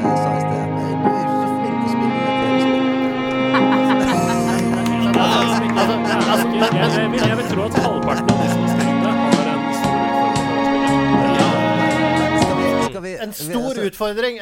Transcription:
Already playing: cello G#3
0.03 grand piano G#2 D#3 G#3 C4 D#4 G#4, string section C3 D#3 G#3 D#4 G#4
1.04 grand piano G#3 C4 D#4 G#4
1.61 cello A#3
2.09 cello C4, string section F4
3.13 cello C4
3.60 grand piano G#3 C4 D#4 G#4
4.11 grand piano D#2 A#2 F3 A#3 D#4 F4, string section A#2 F3 D#4 F4
4.16 cello A#3
5.14 grand piano F3 A#3 D#4 G#4
6.19 string section C#4, snare
6.72 high tom
7.24 mid tom
7.50 mid tom
7.76 grand piano F3 A#3 D#4 G#4, floor tom
8.03 floor tom
8.28 fingered electric bass A#1, grand piano A#2 F3 G#3 A#3 C#4 F4, string section G#4 C#5 F5 A#5, violin section G#4 G#5, kick, crash
8.81 cello C#4, closed hi-hat
9.32 snare, closed hi-hat
9.83 fingered electric bass F2, grand piano G#3 A#3 C#4 F4, kick, closed hi-hat
10.36 cello C#4, string section D#5, kick, closed hi-hat
10.87 fingered electric bass C#2, closed hi-hat
11.13 grand piano G#3 A#3 C#4 F4
11.39 fingered electric bass A#1, cello D#4, snare, closed hi-hat
11.91 fingered electric bass F1, closed hi-hat
12.16 closed hi-hat
12.40 fingered electric bass F#1, grand piano C#3 A#3 C#4 D#4 F#4, violin section A#4 A#5, string section F#5 C#6, kick, closed hi-hat
12.44 cello C#4, string section A#4

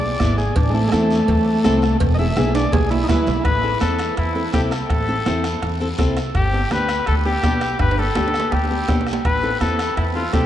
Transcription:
Already playing: upright bass B1, transistor combo organ D5
0.20 upright bass G#1, nylon-string guitar B3 E4 B4, bombo low, bombo rim, high conga, short guiro
0.38 transistor combo organ G#4, short guiro
0.56 upright bass A1, transistor combo organ D4, bombo low, cowbell, high conga, long guiro
0.70 transistor combo organ G#3
0.74 transistor combo organ A3, nylon-string guitar C4 E4 A4
0.88 transistor combo organ G#3
0.92 upright bass E2, transistor combo organ A3, nylon-string guitar C4 E4 A4, bombo rim, high conga, short guiro
1.10 short guiro
1.28 upright bass E2, bombo low, cowbell, high conga, low conga, long guiro
1.64 upright bass C2, nylon-string guitar C4 E4 A4, bombo rim, high conga, short guiro
1.82 bombo rim, short guiro
2.00 upright bass E1, bombo low, cowbell, high conga, long guiro
2.14 transistor combo organ D#5
2.18 nylon-string guitar B3 E4 G#4, transistor combo organ E5
2.36 upright bass B1, nylon-string guitar B3 E4 G#4, bombo rim, high conga, high timbale, short guiro
2.55 transistor combo organ D5, high timbale, short guiro
2.72 upright bass B1, transistor combo organ G#4, bombo low, cowbell, high conga, low conga, low timbale, long guiro
2.90 transistor combo organ E4, high conga, low timbale
3.04 transistor combo organ D#4
3.08 upright bass D2, nylon-string guitar B3 E4 B4, transistor combo organ E4, bombo low, bombo rim, low conga, low timbale, short guiro
3.27 upright bass B1, low conga, low timbale, short guiro
3.44 upright bass A1, trumpet B4, bombo low, bombo rim, high conga, high timbale, long guiro
3.63 nylon-string guitar C4 E4 A4
3.80 upright bass E2, nylon-string guitar C4 E4 C5, trumpet A4, bombo rim, high conga, high timbale, short guiro
3.98 bombo rim, high timbale, short guiro
4.17 upright bass E2, trumpet E4, bombo rim, high conga, high timbale, long guiro
4.35 nylon-string guitar C4 E4 A4
4.53 upright bass C2, nylon-string guitar C4 E4 A4, trumpet G4, bombo low, bombo rim, high conga, high timbale, short guiro
4.71 trumpet A4, bombo rim, high timbale, short guiro
4.90 upright bass A1, bombo low, bombo rim, high conga, high timbale, long guiro
5.08 nylon-string guitar C4 E4 A4
5.26 upright bass E2, nylon-string guitar C4 E4 C5, bombo rim, high conga, high timbale, short guiro
5.44 bombo rim, high timbale, short guiro
5.62 upright bass E2, bombo rim, high conga, high timbale, long guiro
5.80 nylon-string guitar C4 E4 A4
5.98 upright bass C2, nylon-string guitar C4 E4 A4, bombo low, bombo rim, high conga, high timbale, short guiro
6.16 bombo rim, high timbale, short guiro
6.35 upright bass G1, trumpet G4, bombo low, bombo rim, high conga, high timbale, long guiro
6.53 nylon-string guitar B3 D4 G4
6.71 upright bass D2, nylon-string guitar B3 D4 G4, trumpet B4, bombo rim, high conga, high timbale, short guiro
6.89 bombo rim, high timbale, short guiro
7.06 upright bass D2, trumpet A4, bombo rim, high conga, high timbale, long guiro
7.25 nylon-string guitar B3 D4 G4, trumpet G4
7.43 upright bass B1, nylon-string guitar B3 D4 G4, bombo low, bombo rim, high conga, high timbale, short guiro
7.61 bombo rim, high timbale, short guiro
7.79 upright bass G1, trumpet B4, bombo low, bombo rim, high conga, high timbale, long guiro
7.91 high timbale
7.98 nylon-string guitar B3 D4 G4, trumpet A4
8.03 high timbale
8.15 upright bass D2, nylon-string guitar B3 D4 G4, bombo rim, high conga, low timbale, short guiro
8.28 high timbale
8.34 bombo rim, short guiro
8.40 low timbale
8.52 upright bass D2, trumpet G4, bombo rim, high conga, low timbale, long guiro
8.64 low timbale
8.70 nylon-string guitar B3 D4 G4
8.88 upright bass B1, nylon-string guitar B3 D4 G4, bombo low, bombo rim, high conga, low timbale, short guiro
9.01 low timbale
9.07 bombo rim, short guiro
9.13 low timbale
9.25 upright bass A1, trumpet B4, bombo low, bombo rim, high conga, high timbale, long guiro
9.42 nylon-string guitar C4 E4 A4
9.60 upright bass E2, nylon-string guitar C4 E4 B4, trumpet A4, bombo rim, high conga, high timbale, short guiro
9.79 bombo rim, high timbale, short guiro
9.97 upright bass E2, trumpet E4, bombo rim, high conga, high timbale, long guiro
10.15 nylon-string guitar C4 E4 A4, trumpet F4
10.33 upright bass C2, nylon-string guitar C4 E4 A4, trumpet G4, bombo low, bombo rim, high conga, high timbale, short guiro

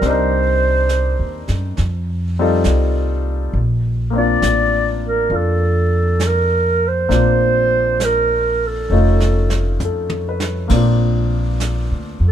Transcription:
0.00 upright bass C2, grand piano G3 C4, brush sweep, snare
0.05 grand piano D4 D#4, clarinet C5
0.10 grand piano A#4
0.89 snare, hi-hat pedal
1.19 upright bass D#2
1.48 upright bass F#2, snare
1.77 upright bass F2, brush sweep, snare
2.39 grand piano G3 C4 D#4 F4 A4
2.64 upright bass C2, snare, hi-hat pedal
3.53 upright bass A#1, brush sweep
4.10 grand piano A#3 C4
4.16 grand piano D4 F4, clarinet D5
4.42 upright bass A1, snare, hi-hat pedal
5.06 clarinet A#4
5.30 upright bass F2, grand piano D4 F4, brush sweep
5.36 clarinet A4
6.20 snare, hi-hat pedal
6.27 clarinet A#4
6.88 clarinet C5
7.08 upright bass A#1, grand piano A#3 C4 D4 F4, brush sweep, snare
8.00 snare, hi-hat pedal
8.05 clarinet A#4
8.67 clarinet A4
8.90 upright bass F1, grand piano A3 C#4 D#4 F4
9.20 snare
9.50 snare
9.80 upright bass F2, floor tom, hi-hat pedal
9.84 grand piano A4
10.10 mid tom
10.29 grand piano B4
10.40 snare
10.68 upright bass A#1, grand piano A#3 C4, brush sweep, kick, snare, ride
10.73 grand piano D4 F4
11.60 snare, hi-hat pedal
11.91 upright bass D2
12.20 upright bass F2
12.28 clarinet A#4

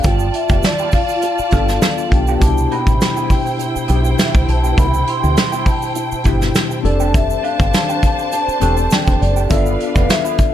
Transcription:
0.03 fingered electric bass G1, clean electric guitar B3 F4 G4, string section F4 D5 A5, vibraphone G5, kick, closed hi-hat, shaker
0.19 shaker
0.34 vibraphone E5, muted clean electric guitar stroke, closed hi-hat
0.49 fingered electric bass F1, clean electric guitar B3 F4 G4, kick, shaker
0.63 vibraphone D5, muted clean electric guitar stroke, snare, closed hi-hat, shaker
0.79 clean electric guitar B3 F4 G4, shaker
0.92 vibraphone F5, muted clean electric guitar stroke, kick, open hi-hat, shaker
1.09 muted clean electric guitar stroke, shaker
1.22 muted clean electric guitar stroke, closed hi-hat, shaker
1.38 muted clean electric guitar stroke, muted fingered electric bass stroke, shaker
1.51 fingered electric bass G1, clean electric guitar B3 F4 G4, tine electric piano B3 D4 F4 A4, kick, closed hi-hat, shaker
1.68 muted clean electric guitar stroke, snare, shaker
1.82 muted clean electric guitar stroke, snare, closed hi-hat, shaker
1.98 muted clean electric guitar stroke, shaker
2.10 fingered electric bass B1, tine electric piano B3 D4 F4 G4, vibraphone G5, kick, closed hi-hat
2.27 clean electric guitar B3 F4 G4, shaker
2.40 fingered electric bass C2, tine electric piano B2 D4 E4 G4, string section E4 C5 G5, vibraphone A5, kick, closed hi-hat, shaker
2.58 shaker
2.71 clean electric guitar B3 E4 G4, vibraphone B5, closed hi-hat
2.87 fingered electric bass A1, kick, shaker
3.01 muted clean electric guitar stroke, snare, closed hi-hat, shaker
3.17 clean electric guitar B3 E4 G4, shaker
3.30 vibraphone G5, muted clean electric guitar stroke, kick, open hi-hat, shaker
3.46 muted clean electric guitar stroke, shaker
3.59 muted clean electric guitar stroke, closed hi-hat, shaker
3.75 muted clean electric guitar stroke, muted fingered electric bass stroke, shaker
3.88 fingered electric bass B1, tine electric piano B2 D4 E4 G4, clean electric guitar B3 E4 G4, closed hi-hat, shaker
4.05 muted clean electric guitar stroke, shaker
4.18 clean electric guitar B3 E4 G4, snare, closed hi-hat, shaker
4.35 fingered electric bass C2, kick, shaker
4.48 fingered electric bass B1, vibraphone A5, muted clean electric guitar stroke, closed hi-hat
4.64 clean electric guitar B3 E4 G4, shaker
4.77 fingered electric bass C2, clean electric guitar B3 E4 G4, vibraphone B5, kick, closed hi-hat, shaker
4.94 shaker
5.07 vibraphone C6, muted clean electric guitar stroke, closed hi-hat
5.23 fingered electric bass D2, clean electric guitar B3 E4 G4, shaker
5.37 muted clean electric guitar stroke, snare, closed hi-hat, shaker
5.52 clean electric guitar B3 E4 G4, shaker
5.61 vibraphone B5
5.66 vibraphone A5, muted clean electric guitar stroke, kick, open hi-hat, shaker
5.82 muted clean electric guitar stroke, shaker
5.95 muted clean electric guitar stroke, closed hi-hat, shaker
6.12 muted clean electric guitar stroke, muted fingered electric bass stroke, shaker
6.24 fingered electric bass G1, tine electric piano B2 D4 E4 G4, clean electric guitar B3 E4 G4, kick, closed hi-hat, shaker
6.41 muted clean electric guitar stroke, snare, shaker
6.55 muted clean electric guitar stroke, snare, closed hi-hat, shaker
6.71 muted clean electric guitar stroke, shaker
6.83 fingered electric bass F1, tine electric piano C4 D4 G4 A4, string section D4 C5 A5, vibraphone D5, closed hi-hat
7.00 clean electric guitar A3 D4 G4, shaker
7.14 vibraphone E5, kick, closed hi-hat, shaker
7.30 shaker
7.43 clean electric guitar A3 D4 G4, vibraphone F5, closed hi-hat
7.60 fingered electric bass G1, kick, shaker
7.74 muted clean electric guitar stroke, snare, closed hi-hat, shaker
7.89 clean electric guitar A3 D4 G4, shaker
8.03 muted clean electric guitar stroke, kick, closed hi-hat, shaker
8.19 muted clean electric guitar stroke, shaker
8.32 vibraphone A5, muted clean electric guitar stroke, closed hi-hat, shaker
8.48 muted fingered electric bass stroke, muted clean electric guitar stroke, shaker
8.60 fingered electric bass E1, clean electric guitar A3 D4 G4, tine electric piano C4 D4 G4 A4, closed hi-hat, shaker
8.77 muted clean electric guitar stroke, shaker
8.91 clean electric guitar A3 D4 G4, vibraphone G5, snare, closed hi-hat, shaker
9.07 fingered electric bass F1, kick, shaker
9.20 fingered electric bass F#1, vibraphone D5, muted clean electric guitar stroke, closed hi-hat
9.36 clean electric guitar A3 D4 G4, shaker
9.49 fingered electric bass G1, clean electric guitar F3 B3 E4, tine electric piano B3 D4 F4 A4, string section D4 B4 F5, kick, closed hi-hat, shaker
9.66 shaker
9.79 muted clean electric guitar stroke, closed hi-hat
9.95 fingered electric bass F1, clean electric guitar F3 B3 E4, kick, shaker
10.04 vibraphone F5
10.08 vibraphone E5, muted clean electric guitar stroke, snare, closed hi-hat, shaker
10.24 clean electric guitar F3 B3 E4, shaker
10.38 muted clean electric guitar stroke, kick, closed hi-hat, shaker

